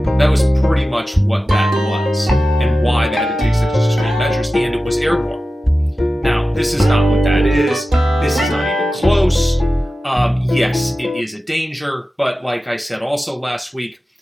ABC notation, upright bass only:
X:1
M:4/4
L:1/8
Q:"Swing" 1/4=107
K:Gm
V:1 name="Upright bass" clef=bass
C,,4 G,, G,,3 | D,,4 A,,, A,,,3 | G,,,4 D,, D,, A,,, G,,, | [K:G] G,,,4 D,,4 |
E,,,4 B,,,4 |]